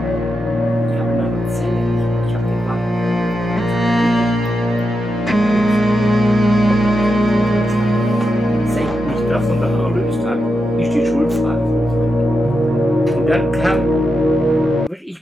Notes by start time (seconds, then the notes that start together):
Already playing: A#1 A#2 D#3 G#3 A#3 D#4 F4 C#5
1.29 A#1 A#2 F3
1.93 A#4
2.43 F3
3.58 A#3
5.06 D#4
5.26 G#3
12.45 C#3